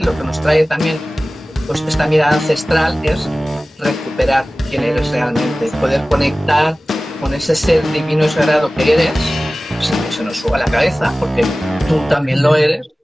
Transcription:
<<
  \new Staff \with { instrumentName = "Picked electric bass" } { \clef bass \time 4/4 \tempo 4 = 79 ees,16 ees,8 r4. ees8. ees16 r16 ees,8 | d,16 d,8 r4. d8. d16 r16 d,8 | g,,16 g,,8 r4 r16 ees,16 ees8. ees16 r16 ees,8 | ees,8 r16 bes,,8 r8. d,8 c,8. fis,16 d,8 | }
  \new DrumStaff \with { instrumentName = "Drums" } \drummode { \time 4/4 <hho bd>8 hho8 <hho sn>8 <hho bd>8 <hho bd>8 <hho bd>8 <hho sn>8 hho8 | <hho bd>8 hho8 <hho sn>8 <hho bd>8 <hho bd>8 <hho bd>8 <hho sn>8 hho8 | <hho bd>8 hho8 <hho sn>8 <hho bd>8 <bd sn>16 sn8 sn16 sn8 sn16 sn16 | <cymc bd>8 hho8 <hho sn>8 hho16 bd16 <hho bd>8 hho8 <hho sn>8 <hho bd>8 | }
>>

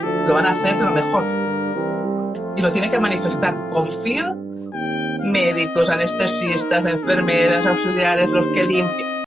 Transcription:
<<
  \new Staff \with { instrumentName = "Trumpet" } { \time 4/4 \key f \major \tempo 4 = 104 a'2 bes'4. r8 | f'2.~ f'8 r8 | \key ees \major g''8. f''16 ees''4 ees''4 c''16 bes'8. | aes'2 c''4 ees''4 | }
  \new Staff \with { instrumentName = "Flugelhorn" } { \time 4/4 \key f \major d'4 c'4 bes4 c'4 | c'2.~ c'8 r8 | \key ees \major r4 ees'4 r4 ees'4 | r4 f'4 r4 f'4 | }
  \new Staff \with { instrumentName = "Euphonium" } { \time 4/4 \key f \major f4 f8 r8 g8 d8 e8 g8 | f2.~ f8 r8 | \key ees \major c'2 bes4 ees'4 | c'8 d'8 ees'8 f'8 ees'8 d'8 c'4 | }
  \new Staff \with { instrumentName = "French horn" } { \time 4/4 \key f \major a4 a8 a8 g4 g4 | a2.~ a8 r8 | \key ees \major r4 bes4 r4 bes4 | r4 c'4 r4 c'4 | }
  \new Staff \with { instrumentName = "Tuba" } { \clef bass \time 4/4 \key f \major d,4 d4 g,4 c,4 | f,4 g,4 a,4 g,4 | \key ees \major ees,4 r4 bes,,4 r4 | ees,4 r4 ees,4 r4 | }
>>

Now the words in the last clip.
lo van a hacer lo mejor. Y lo tiene que manifestar. Confío médicos, anestesistas, enfermeras, auxiliares, los que limpian,